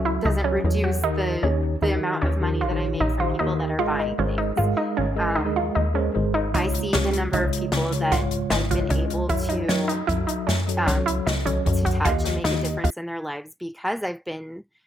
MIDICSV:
0, 0, Header, 1, 5, 480
1, 0, Start_track
1, 0, Tempo, 393443
1, 1260, Time_signature, 7, 2, 24, 8
1, 15743, End_track
2, 0, Start_track
2, 0, Title_t, "Tine electric piano"
2, 0, Program_c, 0, 4
2, 0, Note_on_c, 0, 54, 67
2, 0, Note_on_c, 0, 66, 66
2, 0, Note_on_c, 0, 69, 61
2, 0, Note_on_c, 0, 76, 79
2, 419, Note_off_c, 0, 54, 0
2, 421, Note_off_c, 0, 66, 0
2, 425, Note_off_c, 0, 69, 0
2, 430, Note_off_c, 0, 76, 0
2, 538, Note_on_c, 0, 54, 77
2, 549, Note_on_c, 0, 66, 70
2, 553, Note_on_c, 0, 69, 65
2, 558, Note_on_c, 0, 73, 86
2, 731, Note_off_c, 0, 54, 0
2, 737, Note_off_c, 0, 66, 0
2, 738, Note_off_c, 0, 69, 0
2, 741, Note_off_c, 0, 73, 0
2, 783, Note_on_c, 0, 54, 67
2, 793, Note_on_c, 0, 66, 61
2, 793, Note_on_c, 0, 69, 62
2, 803, Note_on_c, 0, 73, 76
2, 1166, Note_off_c, 0, 54, 0
2, 1172, Note_off_c, 0, 66, 0
2, 1172, Note_off_c, 0, 69, 0
2, 1177, Note_off_c, 0, 73, 0
2, 1260, Note_on_c, 0, 51, 85
2, 1266, Note_on_c, 0, 63, 72
2, 1269, Note_on_c, 0, 67, 73
2, 1273, Note_on_c, 0, 70, 84
2, 1645, Note_off_c, 0, 51, 0
2, 1649, Note_off_c, 0, 63, 0
2, 1650, Note_off_c, 0, 67, 0
2, 1652, Note_off_c, 0, 70, 0
2, 1738, Note_on_c, 0, 51, 72
2, 1743, Note_on_c, 0, 63, 65
2, 1748, Note_on_c, 0, 67, 65
2, 1756, Note_on_c, 0, 73, 70
2, 2125, Note_off_c, 0, 51, 0
2, 2128, Note_off_c, 0, 63, 0
2, 2130, Note_off_c, 0, 67, 0
2, 2134, Note_off_c, 0, 73, 0
2, 2217, Note_on_c, 0, 51, 80
2, 2224, Note_on_c, 0, 63, 75
2, 2226, Note_on_c, 0, 67, 74
2, 2230, Note_on_c, 0, 70, 88
2, 2798, Note_off_c, 0, 51, 0
2, 2801, Note_off_c, 0, 63, 0
2, 2802, Note_off_c, 0, 67, 0
2, 2804, Note_off_c, 0, 70, 0
2, 2929, Note_on_c, 0, 51, 73
2, 2939, Note_on_c, 0, 63, 64
2, 2944, Note_on_c, 0, 67, 67
2, 2953, Note_on_c, 0, 70, 77
2, 3225, Note_off_c, 0, 51, 0
2, 3231, Note_off_c, 0, 63, 0
2, 3233, Note_off_c, 0, 67, 0
2, 3238, Note_off_c, 0, 70, 0
2, 3304, Note_on_c, 0, 51, 67
2, 3309, Note_on_c, 0, 63, 64
2, 3312, Note_on_c, 0, 67, 63
2, 3321, Note_on_c, 0, 73, 75
2, 3786, Note_off_c, 0, 51, 0
2, 3788, Note_off_c, 0, 63, 0
2, 3790, Note_off_c, 0, 67, 0
2, 3794, Note_off_c, 0, 73, 0
2, 3904, Note_on_c, 0, 51, 77
2, 3909, Note_on_c, 0, 63, 67
2, 3909, Note_on_c, 0, 67, 67
2, 3918, Note_on_c, 0, 72, 86
2, 4097, Note_off_c, 0, 51, 0
2, 4100, Note_off_c, 0, 63, 0
2, 4100, Note_off_c, 0, 67, 0
2, 4104, Note_off_c, 0, 72, 0
2, 4151, Note_on_c, 0, 51, 67
2, 4152, Note_on_c, 0, 63, 61
2, 4155, Note_on_c, 0, 67, 59
2, 4163, Note_on_c, 0, 70, 76
2, 4533, Note_off_c, 0, 51, 0
2, 4534, Note_off_c, 0, 63, 0
2, 4535, Note_off_c, 0, 67, 0
2, 4539, Note_off_c, 0, 70, 0
2, 4626, Note_on_c, 0, 56, 81
2, 4628, Note_on_c, 0, 68, 77
2, 4631, Note_on_c, 0, 70, 78
2, 4634, Note_on_c, 0, 75, 87
2, 5011, Note_off_c, 0, 56, 0
2, 5012, Note_off_c, 0, 68, 0
2, 5013, Note_off_c, 0, 70, 0
2, 5015, Note_off_c, 0, 75, 0
2, 5101, Note_on_c, 0, 56, 67
2, 5107, Note_on_c, 0, 68, 64
2, 5111, Note_on_c, 0, 70, 60
2, 5118, Note_on_c, 0, 72, 75
2, 5489, Note_off_c, 0, 56, 0
2, 5491, Note_off_c, 0, 68, 0
2, 5493, Note_off_c, 0, 70, 0
2, 5497, Note_off_c, 0, 72, 0
2, 5567, Note_on_c, 0, 56, 75
2, 5574, Note_on_c, 0, 68, 72
2, 5575, Note_on_c, 0, 70, 70
2, 5579, Note_on_c, 0, 77, 94
2, 6154, Note_off_c, 0, 56, 0
2, 6157, Note_off_c, 0, 68, 0
2, 6157, Note_off_c, 0, 70, 0
2, 6160, Note_off_c, 0, 77, 0
2, 6291, Note_on_c, 0, 56, 64
2, 6295, Note_on_c, 0, 68, 67
2, 6301, Note_on_c, 0, 70, 65
2, 6302, Note_on_c, 0, 75, 75
2, 6587, Note_off_c, 0, 56, 0
2, 6589, Note_off_c, 0, 68, 0
2, 6592, Note_off_c, 0, 70, 0
2, 6593, Note_off_c, 0, 75, 0
2, 6651, Note_on_c, 0, 56, 71
2, 6657, Note_on_c, 0, 68, 59
2, 6662, Note_on_c, 0, 70, 60
2, 6664, Note_on_c, 0, 75, 76
2, 7139, Note_off_c, 0, 56, 0
2, 7142, Note_off_c, 0, 68, 0
2, 7145, Note_off_c, 0, 70, 0
2, 7146, Note_off_c, 0, 75, 0
2, 7245, Note_on_c, 0, 56, 70
2, 7249, Note_on_c, 0, 68, 67
2, 7255, Note_on_c, 0, 70, 67
2, 7258, Note_on_c, 0, 72, 74
2, 7448, Note_off_c, 0, 56, 0
2, 7450, Note_off_c, 0, 68, 0
2, 7453, Note_off_c, 0, 70, 0
2, 7455, Note_off_c, 0, 72, 0
2, 7484, Note_on_c, 0, 56, 66
2, 7491, Note_on_c, 0, 68, 57
2, 7498, Note_on_c, 0, 70, 61
2, 7502, Note_on_c, 0, 72, 71
2, 7880, Note_off_c, 0, 56, 0
2, 7883, Note_off_c, 0, 68, 0
2, 7887, Note_off_c, 0, 70, 0
2, 7889, Note_off_c, 0, 72, 0
2, 7970, Note_on_c, 0, 49, 75
2, 7978, Note_on_c, 0, 56, 70
2, 7983, Note_on_c, 0, 65, 75
2, 7990, Note_on_c, 0, 73, 86
2, 8363, Note_off_c, 0, 49, 0
2, 8367, Note_off_c, 0, 56, 0
2, 8369, Note_off_c, 0, 65, 0
2, 8372, Note_off_c, 0, 73, 0
2, 8454, Note_on_c, 0, 49, 66
2, 8459, Note_on_c, 0, 56, 62
2, 8461, Note_on_c, 0, 65, 62
2, 8470, Note_on_c, 0, 67, 72
2, 8845, Note_off_c, 0, 49, 0
2, 8847, Note_off_c, 0, 56, 0
2, 8848, Note_off_c, 0, 65, 0
2, 8852, Note_off_c, 0, 67, 0
2, 8932, Note_on_c, 0, 49, 84
2, 8936, Note_on_c, 0, 56, 69
2, 8943, Note_on_c, 0, 65, 75
2, 8950, Note_on_c, 0, 73, 83
2, 9515, Note_off_c, 0, 49, 0
2, 9517, Note_off_c, 0, 56, 0
2, 9521, Note_off_c, 0, 65, 0
2, 9524, Note_off_c, 0, 73, 0
2, 9657, Note_on_c, 0, 49, 73
2, 9662, Note_on_c, 0, 56, 61
2, 9662, Note_on_c, 0, 65, 59
2, 9670, Note_on_c, 0, 73, 76
2, 9949, Note_off_c, 0, 49, 0
2, 9952, Note_off_c, 0, 56, 0
2, 9952, Note_off_c, 0, 65, 0
2, 9956, Note_off_c, 0, 73, 0
2, 10014, Note_on_c, 0, 49, 68
2, 10019, Note_on_c, 0, 56, 62
2, 10023, Note_on_c, 0, 65, 63
2, 10026, Note_on_c, 0, 73, 80
2, 10500, Note_off_c, 0, 49, 0
2, 10502, Note_off_c, 0, 56, 0
2, 10505, Note_off_c, 0, 65, 0
2, 10506, Note_off_c, 0, 73, 0
2, 10607, Note_on_c, 0, 56, 66
2, 10608, Note_on_c, 0, 49, 71
2, 10615, Note_on_c, 0, 65, 70
2, 10621, Note_on_c, 0, 73, 83
2, 10808, Note_off_c, 0, 56, 0
2, 10809, Note_off_c, 0, 49, 0
2, 10812, Note_off_c, 0, 65, 0
2, 10815, Note_off_c, 0, 73, 0
2, 10839, Note_on_c, 0, 49, 68
2, 10842, Note_on_c, 0, 65, 57
2, 10844, Note_on_c, 0, 56, 65
2, 10849, Note_on_c, 0, 75, 81
2, 11236, Note_off_c, 0, 49, 0
2, 11238, Note_off_c, 0, 56, 0
2, 11238, Note_off_c, 0, 65, 0
2, 11241, Note_off_c, 0, 75, 0
2, 11324, Note_on_c, 0, 54, 78
2, 11327, Note_on_c, 0, 66, 76
2, 11329, Note_on_c, 0, 69, 73
2, 11335, Note_on_c, 0, 73, 93
2, 11718, Note_off_c, 0, 54, 0
2, 11720, Note_off_c, 0, 66, 0
2, 11721, Note_off_c, 0, 69, 0
2, 11724, Note_off_c, 0, 73, 0
2, 11811, Note_on_c, 0, 54, 67
2, 11820, Note_on_c, 0, 66, 60
2, 11824, Note_on_c, 0, 69, 60
2, 11828, Note_on_c, 0, 75, 77
2, 12202, Note_off_c, 0, 54, 0
2, 12206, Note_off_c, 0, 66, 0
2, 12208, Note_off_c, 0, 69, 0
2, 12210, Note_off_c, 0, 75, 0
2, 12294, Note_on_c, 0, 54, 84
2, 12294, Note_on_c, 0, 66, 74
2, 12300, Note_on_c, 0, 69, 72
2, 12309, Note_on_c, 0, 76, 90
2, 12875, Note_off_c, 0, 54, 0
2, 12875, Note_off_c, 0, 66, 0
2, 12878, Note_off_c, 0, 69, 0
2, 12883, Note_off_c, 0, 76, 0
2, 13024, Note_on_c, 0, 54, 77
2, 13029, Note_on_c, 0, 66, 70
2, 13034, Note_on_c, 0, 73, 75
2, 13035, Note_on_c, 0, 69, 66
2, 13312, Note_off_c, 0, 54, 0
2, 13314, Note_off_c, 0, 66, 0
2, 13317, Note_off_c, 0, 69, 0
2, 13317, Note_off_c, 0, 73, 0
2, 13373, Note_on_c, 0, 54, 69
2, 13381, Note_on_c, 0, 66, 64
2, 13381, Note_on_c, 0, 69, 61
2, 13384, Note_on_c, 0, 73, 75
2, 13858, Note_off_c, 0, 54, 0
2, 13862, Note_off_c, 0, 66, 0
2, 13862, Note_off_c, 0, 69, 0
2, 13863, Note_off_c, 0, 73, 0
2, 13971, Note_on_c, 0, 66, 64
2, 13973, Note_on_c, 0, 54, 78
2, 13983, Note_on_c, 0, 69, 76
2, 13985, Note_on_c, 0, 73, 84
2, 14169, Note_off_c, 0, 54, 0
2, 14169, Note_off_c, 0, 66, 0
2, 14174, Note_off_c, 0, 69, 0
2, 14175, Note_off_c, 0, 73, 0
2, 14215, Note_on_c, 0, 54, 68
2, 14216, Note_on_c, 0, 66, 61
2, 14225, Note_on_c, 0, 69, 63
2, 14230, Note_on_c, 0, 73, 76
2, 14602, Note_off_c, 0, 54, 0
2, 14603, Note_off_c, 0, 66, 0
2, 14607, Note_off_c, 0, 69, 0
2, 14610, Note_off_c, 0, 73, 0
2, 14695, Note_on_c, 0, 51, 81
2, 14703, Note_on_c, 0, 58, 75
2, 14707, Note_on_c, 0, 67, 75
2, 14713, Note_on_c, 0, 75, 96
2, 15082, Note_off_c, 0, 51, 0
2, 15086, Note_off_c, 0, 58, 0
2, 15088, Note_off_c, 0, 67, 0
2, 15091, Note_off_c, 0, 75, 0
2, 15180, Note_on_c, 0, 51, 67
2, 15186, Note_on_c, 0, 58, 59
2, 15194, Note_on_c, 0, 67, 65
2, 15198, Note_on_c, 0, 75, 74
2, 15564, Note_off_c, 0, 51, 0
2, 15567, Note_off_c, 0, 58, 0
2, 15571, Note_off_c, 0, 67, 0
2, 15572, Note_off_c, 0, 75, 0
2, 15657, Note_on_c, 0, 51, 84
2, 15669, Note_on_c, 0, 58, 72
2, 15672, Note_on_c, 0, 67, 78
2, 15673, Note_on_c, 0, 75, 87
2, 15743, Note_off_c, 0, 51, 0
2, 15743, Note_off_c, 0, 58, 0
2, 15743, Note_off_c, 0, 67, 0
2, 15743, Note_off_c, 0, 75, 0
2, 15743, End_track
3, 0, Start_track
3, 0, Title_t, "Synth arpeggio sound"
3, 0, Program_c, 1, 84
3, 65, Note_on_c, 1, 64, 75
3, 227, Note_off_c, 1, 64, 0
3, 309, Note_on_c, 1, 63, 79
3, 470, Note_off_c, 1, 63, 0
3, 540, Note_on_c, 1, 61, 73
3, 868, Note_off_c, 1, 61, 0
3, 1022, Note_on_c, 1, 66, 70
3, 1186, Note_off_c, 1, 66, 0
3, 1264, Note_on_c, 1, 63, 83
3, 1591, Note_off_c, 1, 63, 0
3, 1744, Note_on_c, 1, 61, 83
3, 2072, Note_off_c, 1, 61, 0
3, 2226, Note_on_c, 1, 63, 72
3, 2553, Note_off_c, 1, 63, 0
3, 2705, Note_on_c, 1, 61, 79
3, 3033, Note_off_c, 1, 61, 0
3, 3185, Note_on_c, 1, 65, 71
3, 3513, Note_off_c, 1, 65, 0
3, 3665, Note_on_c, 1, 63, 80
3, 3830, Note_off_c, 1, 63, 0
3, 3902, Note_on_c, 1, 65, 66
3, 4068, Note_off_c, 1, 65, 0
3, 4138, Note_on_c, 1, 63, 81
3, 4469, Note_off_c, 1, 63, 0
3, 4623, Note_on_c, 1, 65, 82
3, 4788, Note_off_c, 1, 65, 0
3, 4873, Note_on_c, 1, 63, 70
3, 5035, Note_off_c, 1, 63, 0
3, 5110, Note_on_c, 1, 61, 78
3, 5273, Note_off_c, 1, 61, 0
3, 5342, Note_on_c, 1, 63, 77
3, 5508, Note_off_c, 1, 63, 0
3, 5580, Note_on_c, 1, 65, 77
3, 5746, Note_off_c, 1, 65, 0
3, 5818, Note_on_c, 1, 63, 75
3, 5985, Note_off_c, 1, 63, 0
3, 6062, Note_on_c, 1, 61, 79
3, 6392, Note_off_c, 1, 61, 0
3, 6532, Note_on_c, 1, 63, 67
3, 6701, Note_off_c, 1, 63, 0
3, 6786, Note_on_c, 1, 65, 69
3, 6950, Note_off_c, 1, 65, 0
3, 7019, Note_on_c, 1, 63, 74
3, 7186, Note_off_c, 1, 63, 0
3, 7259, Note_on_c, 1, 61, 71
3, 7589, Note_off_c, 1, 61, 0
3, 7737, Note_on_c, 1, 63, 76
3, 7904, Note_off_c, 1, 63, 0
3, 7982, Note_on_c, 1, 63, 84
3, 8311, Note_off_c, 1, 63, 0
3, 8460, Note_on_c, 1, 61, 87
3, 8790, Note_off_c, 1, 61, 0
3, 8951, Note_on_c, 1, 63, 72
3, 9277, Note_off_c, 1, 63, 0
3, 9428, Note_on_c, 1, 61, 78
3, 9755, Note_off_c, 1, 61, 0
3, 9903, Note_on_c, 1, 65, 71
3, 10231, Note_off_c, 1, 65, 0
3, 10372, Note_on_c, 1, 63, 80
3, 10541, Note_off_c, 1, 63, 0
3, 10624, Note_on_c, 1, 65, 73
3, 10788, Note_off_c, 1, 65, 0
3, 10863, Note_on_c, 1, 61, 78
3, 11191, Note_off_c, 1, 61, 0
3, 11339, Note_on_c, 1, 64, 88
3, 11505, Note_off_c, 1, 64, 0
3, 11575, Note_on_c, 1, 63, 71
3, 11742, Note_off_c, 1, 63, 0
3, 11815, Note_on_c, 1, 61, 83
3, 11982, Note_off_c, 1, 61, 0
3, 12053, Note_on_c, 1, 63, 77
3, 12220, Note_off_c, 1, 63, 0
3, 12289, Note_on_c, 1, 64, 80
3, 12458, Note_off_c, 1, 64, 0
3, 12529, Note_on_c, 1, 63, 71
3, 12698, Note_off_c, 1, 63, 0
3, 12771, Note_on_c, 1, 61, 77
3, 13103, Note_off_c, 1, 61, 0
3, 13255, Note_on_c, 1, 61, 73
3, 13422, Note_off_c, 1, 61, 0
3, 13491, Note_on_c, 1, 64, 79
3, 13659, Note_off_c, 1, 64, 0
3, 13744, Note_on_c, 1, 63, 82
3, 13907, Note_off_c, 1, 63, 0
3, 13975, Note_on_c, 1, 61, 78
3, 14305, Note_off_c, 1, 61, 0
3, 14457, Note_on_c, 1, 66, 68
3, 14622, Note_off_c, 1, 66, 0
3, 14697, Note_on_c, 1, 65, 88
3, 15026, Note_off_c, 1, 65, 0
3, 15180, Note_on_c, 1, 63, 75
3, 15507, Note_off_c, 1, 63, 0
3, 15663, Note_on_c, 1, 65, 74
3, 15743, Note_off_c, 1, 65, 0
3, 15743, End_track
4, 0, Start_track
4, 0, Title_t, "Analog synth bass"
4, 0, Program_c, 2, 38
4, 0, Note_on_c, 2, 37, 92
4, 235, Note_off_c, 2, 37, 0
4, 306, Note_on_c, 2, 37, 80
4, 714, Note_off_c, 2, 37, 0
4, 784, Note_on_c, 2, 40, 98
4, 1261, Note_on_c, 2, 39, 82
4, 1279, Note_off_c, 2, 40, 0
4, 1671, Note_off_c, 2, 39, 0
4, 1747, Note_on_c, 2, 39, 85
4, 2156, Note_off_c, 2, 39, 0
4, 2220, Note_on_c, 2, 39, 93
4, 2426, Note_off_c, 2, 39, 0
4, 2716, Note_on_c, 2, 39, 85
4, 3196, Note_on_c, 2, 34, 91
4, 3214, Note_off_c, 2, 39, 0
4, 3602, Note_off_c, 2, 34, 0
4, 3670, Note_on_c, 2, 34, 84
4, 4078, Note_off_c, 2, 34, 0
4, 4150, Note_on_c, 2, 39, 103
4, 4631, Note_on_c, 2, 32, 90
4, 4649, Note_off_c, 2, 39, 0
4, 5039, Note_off_c, 2, 32, 0
4, 5110, Note_on_c, 2, 32, 92
4, 5518, Note_off_c, 2, 32, 0
4, 5594, Note_on_c, 2, 32, 91
4, 5796, Note_off_c, 2, 32, 0
4, 6077, Note_on_c, 2, 32, 79
4, 6557, Note_on_c, 2, 39, 88
4, 6575, Note_off_c, 2, 32, 0
4, 6962, Note_off_c, 2, 39, 0
4, 7033, Note_on_c, 2, 39, 80
4, 7440, Note_off_c, 2, 39, 0
4, 7514, Note_on_c, 2, 32, 94
4, 7990, Note_on_c, 2, 37, 83
4, 8008, Note_off_c, 2, 32, 0
4, 8398, Note_off_c, 2, 37, 0
4, 8478, Note_on_c, 2, 37, 88
4, 8883, Note_off_c, 2, 37, 0
4, 8955, Note_on_c, 2, 37, 90
4, 9156, Note_off_c, 2, 37, 0
4, 9419, Note_on_c, 2, 37, 78
4, 9910, Note_on_c, 2, 32, 92
4, 9928, Note_off_c, 2, 37, 0
4, 10318, Note_off_c, 2, 32, 0
4, 10380, Note_on_c, 2, 32, 82
4, 10792, Note_off_c, 2, 32, 0
4, 10867, Note_on_c, 2, 37, 98
4, 11350, Note_on_c, 2, 42, 87
4, 11368, Note_off_c, 2, 37, 0
4, 11757, Note_off_c, 2, 42, 0
4, 11821, Note_on_c, 2, 42, 91
4, 12232, Note_off_c, 2, 42, 0
4, 12310, Note_on_c, 2, 42, 96
4, 12512, Note_off_c, 2, 42, 0
4, 12790, Note_on_c, 2, 42, 78
4, 13273, Note_on_c, 2, 37, 93
4, 13291, Note_off_c, 2, 42, 0
4, 13678, Note_off_c, 2, 37, 0
4, 13747, Note_on_c, 2, 37, 83
4, 14155, Note_off_c, 2, 37, 0
4, 14235, Note_on_c, 2, 42, 99
4, 14713, Note_on_c, 2, 39, 85
4, 14731, Note_off_c, 2, 42, 0
4, 15117, Note_off_c, 2, 39, 0
4, 15182, Note_on_c, 2, 39, 92
4, 15590, Note_off_c, 2, 39, 0
4, 15671, Note_on_c, 2, 39, 99
4, 15743, Note_off_c, 2, 39, 0
4, 15743, End_track
5, 0, Start_track
5, 0, Title_t, "Drums"
5, 7986, Note_on_c, 9, 42, 68
5, 7987, Note_on_c, 9, 36, 92
5, 8108, Note_off_c, 9, 42, 0
5, 8109, Note_off_c, 9, 36, 0
5, 8229, Note_on_c, 9, 42, 46
5, 8351, Note_off_c, 9, 42, 0
5, 8456, Note_on_c, 9, 38, 92
5, 8456, Note_on_c, 9, 42, 75
5, 8578, Note_off_c, 9, 38, 0
5, 8578, Note_off_c, 9, 42, 0
5, 8703, Note_on_c, 9, 42, 54
5, 8825, Note_off_c, 9, 42, 0
5, 8945, Note_on_c, 9, 42, 69
5, 8949, Note_on_c, 9, 36, 86
5, 9067, Note_off_c, 9, 42, 0
5, 9071, Note_off_c, 9, 36, 0
5, 9185, Note_on_c, 9, 42, 56
5, 9307, Note_off_c, 9, 42, 0
5, 9418, Note_on_c, 9, 38, 98
5, 9418, Note_on_c, 9, 42, 73
5, 9540, Note_off_c, 9, 38, 0
5, 9540, Note_off_c, 9, 42, 0
5, 9666, Note_on_c, 9, 42, 57
5, 9788, Note_off_c, 9, 42, 0
5, 9904, Note_on_c, 9, 38, 30
5, 9904, Note_on_c, 9, 42, 64
5, 9906, Note_on_c, 9, 36, 90
5, 10026, Note_off_c, 9, 38, 0
5, 10026, Note_off_c, 9, 42, 0
5, 10028, Note_off_c, 9, 36, 0
5, 10139, Note_on_c, 9, 42, 49
5, 10261, Note_off_c, 9, 42, 0
5, 10375, Note_on_c, 9, 38, 87
5, 10375, Note_on_c, 9, 42, 62
5, 10497, Note_off_c, 9, 38, 0
5, 10497, Note_off_c, 9, 42, 0
5, 10626, Note_on_c, 9, 36, 63
5, 10626, Note_on_c, 9, 42, 53
5, 10748, Note_off_c, 9, 36, 0
5, 10748, Note_off_c, 9, 42, 0
5, 10861, Note_on_c, 9, 42, 69
5, 10866, Note_on_c, 9, 36, 84
5, 10983, Note_off_c, 9, 42, 0
5, 10988, Note_off_c, 9, 36, 0
5, 11105, Note_on_c, 9, 42, 49
5, 11227, Note_off_c, 9, 42, 0
5, 11339, Note_on_c, 9, 42, 66
5, 11345, Note_on_c, 9, 36, 92
5, 11461, Note_off_c, 9, 42, 0
5, 11467, Note_off_c, 9, 36, 0
5, 11585, Note_on_c, 9, 42, 51
5, 11707, Note_off_c, 9, 42, 0
5, 11823, Note_on_c, 9, 38, 93
5, 11823, Note_on_c, 9, 42, 72
5, 11945, Note_off_c, 9, 38, 0
5, 11945, Note_off_c, 9, 42, 0
5, 12069, Note_on_c, 9, 42, 55
5, 12191, Note_off_c, 9, 42, 0
5, 12308, Note_on_c, 9, 36, 89
5, 12313, Note_on_c, 9, 42, 68
5, 12430, Note_off_c, 9, 36, 0
5, 12435, Note_off_c, 9, 42, 0
5, 12548, Note_on_c, 9, 42, 60
5, 12670, Note_off_c, 9, 42, 0
5, 12795, Note_on_c, 9, 38, 88
5, 12795, Note_on_c, 9, 42, 68
5, 12917, Note_off_c, 9, 38, 0
5, 12917, Note_off_c, 9, 42, 0
5, 13038, Note_on_c, 9, 42, 60
5, 13160, Note_off_c, 9, 42, 0
5, 13270, Note_on_c, 9, 36, 87
5, 13270, Note_on_c, 9, 38, 28
5, 13270, Note_on_c, 9, 42, 72
5, 13392, Note_off_c, 9, 36, 0
5, 13392, Note_off_c, 9, 38, 0
5, 13392, Note_off_c, 9, 42, 0
5, 13514, Note_on_c, 9, 42, 52
5, 13636, Note_off_c, 9, 42, 0
5, 13753, Note_on_c, 9, 38, 90
5, 13753, Note_on_c, 9, 42, 68
5, 13875, Note_off_c, 9, 38, 0
5, 13875, Note_off_c, 9, 42, 0
5, 13988, Note_on_c, 9, 42, 50
5, 13989, Note_on_c, 9, 36, 64
5, 14110, Note_off_c, 9, 42, 0
5, 14111, Note_off_c, 9, 36, 0
5, 14229, Note_on_c, 9, 36, 82
5, 14229, Note_on_c, 9, 42, 66
5, 14351, Note_off_c, 9, 36, 0
5, 14351, Note_off_c, 9, 42, 0
5, 14468, Note_on_c, 9, 36, 67
5, 14471, Note_on_c, 9, 42, 51
5, 14590, Note_off_c, 9, 36, 0
5, 14593, Note_off_c, 9, 42, 0
5, 14704, Note_on_c, 9, 42, 71
5, 14709, Note_on_c, 9, 36, 85
5, 14826, Note_off_c, 9, 42, 0
5, 14831, Note_off_c, 9, 36, 0
5, 14950, Note_on_c, 9, 38, 30
5, 14950, Note_on_c, 9, 42, 49
5, 15072, Note_off_c, 9, 38, 0
5, 15072, Note_off_c, 9, 42, 0
5, 15187, Note_on_c, 9, 38, 94
5, 15187, Note_on_c, 9, 42, 72
5, 15309, Note_off_c, 9, 38, 0
5, 15309, Note_off_c, 9, 42, 0
5, 15429, Note_on_c, 9, 42, 54
5, 15551, Note_off_c, 9, 42, 0
5, 15669, Note_on_c, 9, 36, 89
5, 15674, Note_on_c, 9, 42, 65
5, 15743, Note_off_c, 9, 36, 0
5, 15743, Note_off_c, 9, 42, 0
5, 15743, End_track
0, 0, End_of_file